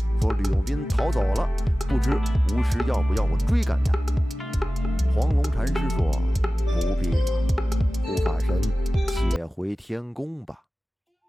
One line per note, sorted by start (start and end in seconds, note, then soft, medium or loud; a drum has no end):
0.00 0.75 A1 medium
0.00 2.31 C3 medium
0.00 4.12 A3 medium
0.00 2.30 G4 medium
0.22 kick loud
0.22 closed hi-hat soft
0.30 cross-stick medium
0.45 cross-stick medium
0.45 closed hi-hat medium
0.53 kick loud
0.67 closed hi-hat soft
0.90 1.33 A1 loud
0.90 kick medium
0.90 closed hi-hat soft
0.99 1.63 A3 medium
0.99 cross-stick loud
1.13 closed hi-hat soft
1.21 cross-stick soft
1.35 1.65 E1 medium
1.35 closed hi-hat medium
1.58 closed hi-hat soft
1.67 1.88 E1 medium
1.67 kick loud
1.81 cross-stick medium
1.81 closed hi-hat medium
1.89 2.34 A1 medium
1.89 2.54 B3 medium
2.04 closed hi-hat soft
2.09 2.56 D4 medium
2.09 cross-stick loud
2.23 2.81 E4 medium
2.23 closed hi-hat medium
2.34 2.70 C2 loud
2.34 4.14 C3 medium
2.34 4.14 G3 medium
2.34 4.14 D4 medium
2.34 5.94 E5 medium
2.34 kick loud
2.49 closed hi-hat soft
2.58 3.22 D4 medium
2.71 3.16 C2 medium
2.71 kick medium
2.71 closed hi-hat medium
2.80 cross-stick loud
2.94 closed hi-hat soft
3.17 3.47 G1 loud
3.17 closed hi-hat medium
3.40 closed hi-hat soft
3.49 4.16 C2 medium
3.49 kick loud
3.63 closed hi-hat medium
3.85 kick loud
3.85 closed hi-hat soft
3.94 cross-stick loud
4.08 cross-stick medium
4.08 closed hi-hat soft
4.17 5.97 F3 medium
4.17 9.36 C4 medium
4.17 9.36 G4 medium
4.17 5.97 A4 medium
4.17 kick loud
4.31 closed hi-hat soft
4.40 5.04 F4 medium
4.53 4.97 F1 medium
4.53 kick medium
4.53 closed hi-hat medium
4.62 cross-stick loud
4.76 closed hi-hat soft
4.85 cross-stick soft
4.99 5.29 C2 loud
4.99 closed hi-hat medium
5.22 closed hi-hat soft
5.31 5.52 C2 medium
5.31 kick loud
5.44 cross-stick medium
5.44 closed hi-hat medium
5.53 5.97 F1 medium
5.67 closed hi-hat soft
5.76 6.18 A4 medium
5.76 cross-stick loud
5.90 closed hi-hat medium
5.99 6.34 A1 loud
5.99 9.36 A3 medium
5.99 kick loud
6.13 closed hi-hat soft
6.35 6.79 A1 medium
6.35 kick medium
6.35 closed hi-hat soft
6.44 cross-stick loud
6.58 closed hi-hat soft
6.66 6.91 D5 medium
6.81 7.11 E1 medium
6.81 closed hi-hat soft
7.04 closed hi-hat soft
7.12 8.02 A1 medium
7.12 7.36 C5 medium
7.12 kick loud
7.27 closed hi-hat medium
7.49 kick loud
7.49 closed hi-hat soft
7.58 cross-stick loud
7.72 cross-stick medium
7.72 closed hi-hat soft
7.81 kick loud
7.94 closed hi-hat soft
8.03 8.27 A4 medium
8.17 8.61 A1 medium
8.17 kick medium
8.17 closed hi-hat soft
8.26 cross-stick medium
8.40 closed hi-hat soft
8.49 cross-stick soft
8.63 8.93 E1 loud
8.63 closed hi-hat medium
8.86 closed hi-hat soft
8.94 9.16 E1 medium
8.94 9.18 G4 medium
8.94 kick loud
9.08 cross-stick medium
9.08 closed hi-hat medium
9.17 9.36 A1 medium
9.17 9.36 E4 medium
9.31 9.36 C5 medium
9.31 closed hi-hat soft